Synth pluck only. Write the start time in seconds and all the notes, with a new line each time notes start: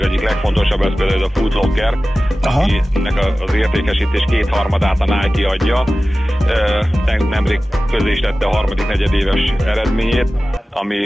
0.83 A3 C4 D#4 G4
1.36 A3 C4 D#4 G4
1.63 A3 C4 D#4 G4
2.95 A3 C4 D#4 G4
3.75 A#3 D4 D#4 G4
5.08 A#3 D4 D#4 G4
5.61 A#3 D4 D#4 G4
5.87 A#3 D4 D#4 G4
7.20 A#3 D4 D#4 G4
8.00 A3 C4 D#4 G4
9.33 A3 C4 D#4 G4
9.86 A3 C4 D#4 G4
10.12 A3 C4 D#4 G4